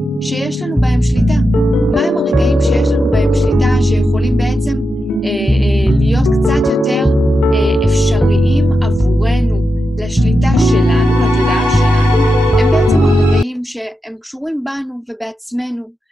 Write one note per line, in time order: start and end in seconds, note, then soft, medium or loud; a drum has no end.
0.00 0.72 G#2 medium
0.00 1.17 D3 soft
0.00 1.16 F#3 soft
0.00 1.17 G#3 soft
0.00 1.16 B3 medium
0.00 1.16 C#4 medium
0.00 1.16 G#4 medium
0.77 1.11 A#1 medium
1.16 1.90 A1 medium
1.16 3.47 F#3 medium
1.16 3.47 A3 medium
1.16 3.47 B3 soft
1.54 1.73 C#4 medium
1.54 1.74 A4 medium
1.73 1.93 D4 medium
1.73 1.94 B4 medium
1.94 2.31 F#4 medium
1.94 2.34 D5 medium
1.94 muted fingered electric bass stroke soft
2.33 3.08 C#2 medium
2.33 2.64 E4 medium
2.33 2.66 C#5 medium
2.65 2.72 A#4 medium
2.72 3.09 D4 medium
2.72 3.12 B4 medium
3.13 3.47 G1 medium
3.13 3.43 C#4 medium
3.13 3.42 A4 medium
3.43 3.50 A4 medium
3.51 4.31 F#1 medium
3.51 5.08 G#3 soft
3.51 5.08 A3 soft
3.51 4.36 C#4 medium
3.51 5.09 E4 medium
3.51 4.35 G#4 medium
4.31 5.43 A1 medium
5.09 5.43 G#3 soft
5.09 5.44 A3 soft
5.09 5.44 E4 soft
5.48 5.82 C2 medium
5.86 6.60 B1 medium
5.86 7.00 D3 medium
5.86 6.27 A3 soft
5.86 6.46 C#4 medium
6.26 6.45 A3 medium
6.26 6.45 F#4 medium
6.45 6.64 C#4 medium
6.45 6.65 A4 medium
6.64 7.39 E4 medium
6.64 7.44 C#5 medium
6.64 muted fingered electric bass stroke soft
7.05 7.78 C#2 medium
7.43 8.18 C#4 medium
7.43 8.23 A4 medium
7.83 8.18 G1 medium
8.21 8.95 F#1 loud
8.21 9.35 E3 medium
8.21 9.35 G#3 soft
8.21 9.35 B3 medium
8.21 10.14 E4 medium
8.21 10.13 B4 medium
9.00 10.13 G#1 medium
10.17 10.52 A#1 medium
10.17 10.52 E3 soft
10.17 10.53 G#3 soft
10.17 10.52 B3 medium
10.53 11.70 A1 loud
10.53 12.86 B3 medium
10.53 12.87 C#4 medium
10.53 12.89 B4 medium
10.53 12.89 F#5 medium
10.53 12.89 A5 medium
10.53 12.89 C#6 medium
10.59 12.89 E4 medium
10.59 12.12 F#4 medium
11.73 12.48 G#1 loud
12.14 12.32 A4 medium
12.34 12.52 B4 medium
12.53 12.88 G1 medium
12.53 12.71 A4 medium
12.72 13.09 F#4 medium
12.88 13.43 F#1 loud
12.88 13.43 A3 medium
12.88 13.43 C#4 medium
12.88 13.43 F#5 medium
12.88 13.43 E6 medium
12.92 13.43 A3 medium
12.92 13.43 E4 medium
12.92 13.00 G4 medium
12.92 13.43 G#5 medium
13.02 13.43 G#4 medium